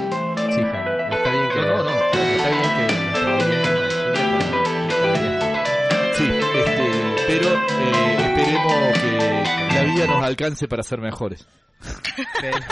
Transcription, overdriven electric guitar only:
1.13 1.90 B4 medium
1.88 2.13 D5 medium
2.14 2.63 F#5 medium
2.64 2.89 E5 medium
2.91 3.16 D5 medium
3.16 3.40 C5 medium
3.41 3.63 B4 medium
3.64 4.16 B4 medium
4.14 4.92 G4 medium
4.90 5.16 B4 medium
5.15 5.65 E5 medium
5.65 5.91 D5 medium
5.90 6.14 C5 medium
6.15 6.40 B4 medium
6.40 6.65 A4 medium
6.66 7.17 A4 medium
7.17 7.96 C5 medium
7.94 8.20 E5 medium
8.20 8.71 G5 medium
8.72 9.42 D5 medium
9.47 9.53 F#5 medium
9.70 10.18 A5 medium

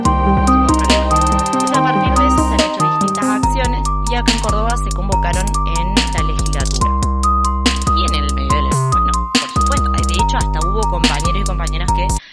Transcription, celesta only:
0.05 0.45 C6 loud
0.48 0.67 D#6 medium
0.68 1.08 C6 medium
1.11 1.70 D#6 medium
1.74 2.14 C6 loud
2.16 2.36 D#6 loud
2.38 2.77 C6 medium
2.80 3.39 D#6 medium
3.43 3.83 A#5 loud
3.86 4.05 D6 medium
4.07 4.46 A#5 medium
4.48 5.08 D6 medium
5.12 5.52 A#5 medium
5.55 5.74 D6 medium
5.75 6.15 A#5 medium
6.18 6.78 D6 medium
6.81 7.21 C6 medium
7.24 7.43 D#6 medium
7.44 7.84 C6 medium
7.87 8.46 D#6 medium
8.50 8.90 C6 loud
8.92 9.12 D#6 medium
9.14 9.53 C6 medium
9.56 10.15 D#6 medium
10.19 10.59 A#5 medium
10.62 10.81 D6 medium
10.83 11.23 A#5 medium
11.24 11.84 D6 medium
11.88 12.19 A#5 medium

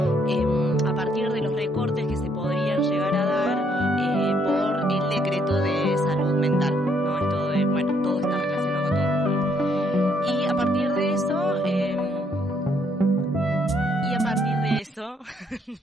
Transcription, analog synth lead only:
0.05 0.73 B4 loud
0.73 2.06 A4 medium
2.44 2.79 C#5 medium
2.78 3.47 D5 loud
3.46 4.15 F#5 loud
4.14 4.83 E5 loud
4.82 5.50 D5 loud
5.50 5.86 C#5 loud
5.84 6.88 B4 loud
6.87 7.89 D5 medium
8.23 8.93 D5 loud
8.91 9.27 E5 loud
9.25 13.00 D5 loud
13.34 13.66 E5 medium
13.69 14.38 F#5 loud
14.37 14.79 G5 loud

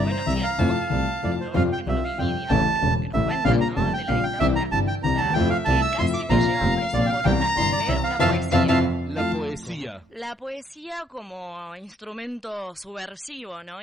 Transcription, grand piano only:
0.26 0.40 C2 medium
0.26 0.40 C3 soft
0.26 0.40 E3 soft
0.26 0.40 G3 soft
0.26 0.40 E4 soft
0.58 0.72 F2 medium
0.58 0.72 C3 medium
0.58 0.72 F3 medium
0.58 0.72 A3 medium
0.58 0.72 E4 medium
0.90 1.04 C2 soft
0.90 1.04 C3 soft
0.90 1.04 F3 soft
0.90 1.04 A3 soft
0.90 1.04 E4 soft
1.22 1.37 F2 medium
1.22 1.36 C3 soft
1.22 1.36 F3 soft
1.22 1.37 A3 soft
1.22 1.37 E4 soft
1.54 1.68 F2 medium
1.54 1.68 C3 medium
1.54 1.68 F3 medium
1.54 1.68 G3 medium
1.54 1.68 F4 medium
1.86 2.00 C2 medium
1.86 2.00 C3 soft
1.86 2.00 F3 soft
1.86 2.00 G3 soft
1.86 2.00 F4 soft
2.18 2.32 F2 medium
2.18 2.32 C3 soft
2.18 2.32 F3 medium
2.18 2.32 G3 soft
2.18 2.32 F4 medium
2.50 2.64 A1 medium
2.50 2.64 A2 medium
2.50 2.64 C#3 medium
2.50 2.64 E3 medium
2.50 2.64 A3 medium
2.50 2.64 E4 medium
2.81 2.95 E1 medium
2.81 2.95 E2 soft
2.81 2.95 C#3 soft
2.81 2.95 E3 soft
2.81 2.95 A3 soft
2.81 2.95 E4 medium
3.14 3.27 A1 medium
3.14 3.27 A2 medium
3.14 3.27 C#3 medium
3.14 3.27 E3 soft
3.14 3.27 A3 soft
3.14 3.27 E4 medium
3.44 3.58 A#1 medium
3.44 3.58 A#2 medium
3.44 3.58 C#3 medium
3.44 3.58 G3 medium
3.44 3.58 A#3 medium
3.44 3.59 F4 medium
3.76 3.90 F1 medium
3.76 3.90 F2 medium
3.76 3.90 C#3 medium
3.76 3.90 G3 soft
3.76 3.90 A#3 soft
3.76 3.90 F4 medium
4.08 4.22 A#1 medium
4.08 4.22 A#2 medium
4.08 4.22 C#3 medium
4.08 4.22 G3 soft
4.08 4.22 A#3 soft
4.08 4.22 F4 medium
4.40 4.54 C2 medium
4.40 4.54 C3 medium
4.40 4.54 E3 medium
4.40 4.54 G3 medium
4.40 4.54 E4 medium
4.72 4.86 G1 soft
4.72 4.85 G2 medium
4.72 4.85 C3 soft
4.72 4.86 E3 soft
4.72 4.86 G3 soft
4.72 4.86 E4 soft
5.04 5.17 C2 medium
5.04 5.17 C3 medium
5.04 5.17 E3 soft
5.04 5.17 G3 soft
5.04 5.18 E4 medium
5.24 5.28 D2 soft
5.24 5.32 D#2 medium
5.31 5.35 E2 medium
5.31 5.49 F2 medium
5.31 5.49 C3 medium
5.31 5.49 A3 medium
5.35 5.49 F3 medium
5.35 5.49 E4 medium
5.66 5.80 C2 soft
5.66 5.80 C3 medium
5.66 5.80 F3 soft
5.66 5.80 A3 soft
5.66 5.81 E4 medium
5.98 6.12 F2 medium
5.98 6.12 C3 medium
5.98 6.12 F3 medium
5.98 6.12 A3 soft
5.98 6.12 E4 medium
6.30 6.44 A#1 loud
6.30 6.44 A#2 medium
6.30 6.43 C3 medium
6.30 6.44 F3 medium
6.30 6.44 A#3 medium
6.30 6.44 F4 medium
6.62 6.75 F1 medium
6.62 6.75 F2 medium
6.62 6.75 C3 medium
6.62 6.75 F3 soft
6.62 6.75 A#3 soft
6.62 6.75 F4 soft
6.93 7.07 A#1 medium
6.93 7.06 A#2 medium
6.93 7.06 C3 soft
6.93 7.07 F3 soft
6.93 7.06 A#3 soft
6.93 7.07 F4 medium
7.25 7.38 C2 medium
7.25 7.39 C3 medium
7.25 7.38 E3 medium
7.25 7.39 G3 medium
7.25 7.39 E4 medium
7.57 7.70 G1 medium
7.57 7.70 G2 medium
7.57 7.70 C3 soft
7.57 7.70 E3 soft
7.57 7.70 G3 soft
7.57 7.70 E4 soft
7.88 8.02 C2 medium
7.88 8.02 C3 medium
7.88 8.02 E3 soft
7.88 8.02 G3 soft
7.88 8.02 E4 medium
8.19 8.30 C3 medium
8.19 8.30 E3 loud
8.19 8.30 F3 loud
8.51 8.62 C3 medium
8.51 8.62 E3 medium
8.51 8.62 F3 medium
8.69 8.79 C3 medium
8.69 8.79 E3 medium
8.69 8.79 F3 medium
9.17 9.30 F2 medium
9.17 9.30 A3 soft
9.17 9.30 E4 soft
9.17 9.30 F4 medium

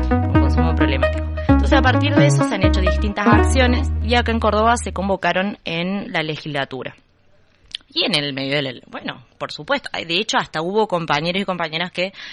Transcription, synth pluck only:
0.00 0.34 D#4 medium
0.11 0.56 B3 medium
0.35 0.79 D#4 medium
0.58 1.49 B3 medium
0.81 1.49 D#4 medium
1.03 1.49 D#5 loud
1.49 1.93 C#4 medium
1.72 2.16 D#4 medium
1.95 2.40 C#4 medium
2.17 2.62 D#4 medium
2.41 3.32 C#4 medium
2.63 3.31 D#4 medium
2.87 3.32 D#5 loud
3.26 7.88 A#3 medium
3.32 7.94 D#4 medium
3.38 8.00 F#4 loud

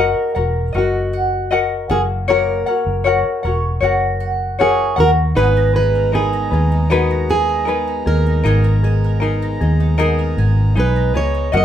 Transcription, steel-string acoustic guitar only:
0.00 0.80 A#4 medium
0.78 1.50 F#4 medium
1.91 2.01 G#4 loud
2.30 4.57 A#4 medium
4.61 5.00 G#4 loud
5.00 5.10 A#4 loud
5.37 5.75 B4 medium
5.76 6.15 B4 medium
6.15 6.94 G#4 medium
6.90 7.31 F#4 medium
7.31 8.03 G#4 medium
8.07 10.34 A#4 medium
10.80 11.14 B4 loud
11.17 11.56 C#5 loud
11.57 11.64 D#5 medium

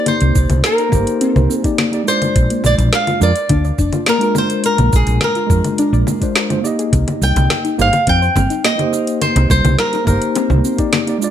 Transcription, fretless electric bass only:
0.21 0.31 C2 medium
0.36 0.46 C2 medium
0.50 0.60 C2 medium
0.92 1.03 G1 medium
1.36 1.46 C2 medium
2.36 2.46 A#1 loud
2.64 2.74 A#1 medium
2.78 2.88 A#1 loud
3.21 3.32 F2 medium
3.50 3.70 D2 medium
3.78 3.89 F1 medium
4.79 4.89 A#1 medium
4.93 5.03 A#1 medium
5.07 5.17 A#1 loud
5.50 5.60 F2 medium
5.93 6.03 A#1 medium
6.93 7.03 C2 loud
7.21 7.32 C2 medium
7.36 7.46 C2 loud
7.79 7.89 G1 loud
8.07 8.27 F2 medium
8.36 8.46 G1 medium
9.36 9.46 C2 medium
9.50 9.60 C2 medium
9.64 9.74 C2 loud
10.07 10.17 G1 medium
10.50 10.60 C2 loud

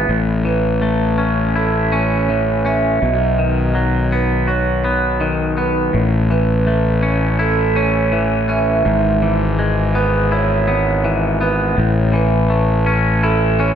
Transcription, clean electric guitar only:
0.09 1.92 A2 medium
0.45 2.28 E3 soft
0.82 2.65 A3 medium
1.18 1.91 C#4 medium
1.56 3.02 E4 medium
1.92 2.64 C#4 soft
2.29 3.02 E3 soft
2.66 3.02 C#4 soft
3.02 4.85 B2 medium
3.39 5.19 D#3 soft
3.75 5.58 F#3 soft
4.12 4.83 B3 soft
4.48 5.94 F#4 soft
4.84 5.56 B3 soft
5.21 5.94 D#3 soft
5.58 5.94 B3 soft
5.93 7.76 A2 medium
6.30 8.12 E3 soft
6.67 8.50 A3 soft
7.03 7.75 C#4 soft
7.39 10.31 E4 medium
7.76 8.48 C#4 soft
8.13 9.22 E3 medium
8.49 8.86 C#4 soft
8.85 10.68 G#2 medium
9.22 11.03 E3 soft
9.59 11.41 G#3 soft
9.95 10.66 B3 soft
10.32 11.78 E4 medium
10.68 11.40 B3 soft
11.04 11.78 E3 medium
11.41 11.78 B3 soft
11.77 13.60 A2 medium
12.13 13.75 E3 soft
12.50 13.75 A3 medium
12.86 13.59 C#4 medium
13.23 13.75 E4 medium
13.60 13.75 C#4 medium

